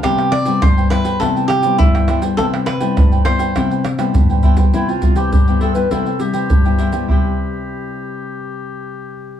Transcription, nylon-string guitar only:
\new Staff \with { instrumentName = "Nylon-string guitar" } { \time 4/4 \key c \major \tempo 4 = 102 << { <g b e'>8 r16 <g b e'>8. <g b e'>8 <g b e'>8. <g b e'>8. <g b e'>8 | <g b e'>8 r16 <g b e'>8. <g b e'>8 <g b e'>8 r16 <g b e'>8. <g b e'>8 | <g b e'>16 r16 <g b e'>8 r16 <g b e'>8 <g b e'>16 <g b e'>16 r16 <g b e'>8 r16 <g b e'>8 <g b e'>16~ | <g b e'>8 r2. r8 | } \\ { c4 g,4 c4 g,4 | c4 g,4 c4 g,4 | c4 g,4 c4 g,4 | <c g e'>1 | } >> }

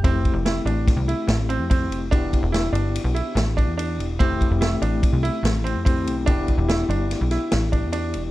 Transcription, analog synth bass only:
\new Staff \with { instrumentName = "Analog synth bass" } { \clef bass \time 5/4 \key f \lydian \tempo 4 = 144 f,,8. f,,8. a,,8. c,8 r16 a,,8. f,8. f,,8 | e,,8. e,,8. g,,8. b,,8 r16 a,,8. e,8. e,,8 | f,,8. f,,8. a,,8. c,8 r16 a,,8. f,8. b,,8 | e,,8. e,,8. g,,8. b,,8 r16 a,,8. e,8. e,,8 | }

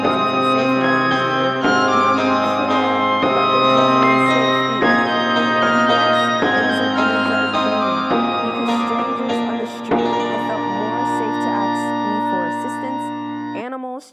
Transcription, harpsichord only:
<<
  \new Staff \with { instrumentName = "Harpsichord" } { \time 3/4 \key bes \mixolydian \tempo 4 = 111 r4 <c' c''>4 <c' c''>4 | r4 <aes ees' c''>4 <aes ees' c''>4 | r4 <ees' ees''>4 <ees' ees''>4 | r4 <bes ees' ees''>4 <bes ees' ees''>4 |
r4 <c' ees' ees''>4 <c' ees' ees''>4 | r4 <bes d' bes'>4 <bes d' bes'>4 | <bes, bes d' bes' d''>2.~ | <bes, bes d' bes' d''>2. | }
  \new Staff \with { instrumentName = "Harpsichord" } { \clef bass \time 3/4 \key bes \mixolydian c2. | aes,2. | c2. | bes,2. |
aes,2. | bes,2~ bes,8 r8 | r2. | r2. | }
>>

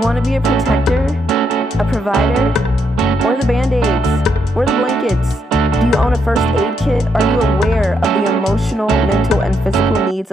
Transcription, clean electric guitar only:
\new Staff \with { instrumentName = "Clean electric guitar" } { \time 4/4 \key a \major \tempo 4 = 71 r8 <a cis' fis' a'>16 <a cis' fis' a'>16 r8 <a cis' fis' a'>16 <a cis' fis' a'>16 r8 <a cis' fis' a'>16 <a cis' fis' a'>16 r8 <a cis' fis' a'>16 <a cis' fis' a'>16 | r8 <a d' fis' a'>16 <a d' fis' a'>16 r8 <a d' fis' a'>16 <a d' fis' a'>16 r8 <a d' fis' a'>16 <a d' fis' a'>16 r8 <a d' fis' a'>16 <a d' fis' a'>16 | r8 <a cis' fis' a'>16 <a cis' fis' a'>16 r8 <a cis' fis' a'>16 <a cis' fis' a'>16 r8 <a cis' fis' a'>16 <a cis' fis' a'>16 r8 <a cis' fis' a'>16 <a cis' fis' a'>16 | }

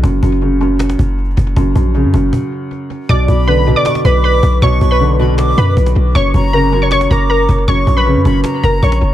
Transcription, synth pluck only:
\new Staff \with { instrumentName = "Synth pluck" } { \time 4/4 \key b \minor \tempo 4 = 157 r1 | r1 | <d'' d'''>4 <b' b''>8. <d'' d'''>16 <d'' d'''>8 <b' b''>8 <b' b''>4 | <cis'' cis'''>8. <b' b''>4~ <b' b''>16 r8 <b' b''>4. |
<cis'' cis'''>4 <ais' ais''>8. <cis'' cis'''>16 <cis'' cis'''>8 <ais' ais''>8 <ais' ais''>4 | <cis'' cis'''>8. <b' b''>4~ <b' b''>16 r8 <ais' ais''>8 <cis'' cis'''>4 | }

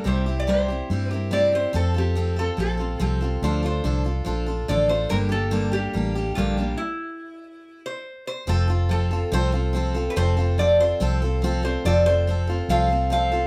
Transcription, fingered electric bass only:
\new Staff \with { instrumentName = "Fingered electric bass" } { \clef bass \time 4/4 \key f \major \tempo 4 = 142 c,2 g,2 | f,2 bes,,4 c,4 | d,4 c,4 bes,,4 a,,4 | g,,2 a,,4 bes,,4 |
r1 | f,,2 c,2 | f,,2 c,2 | f,,2 c,2 | }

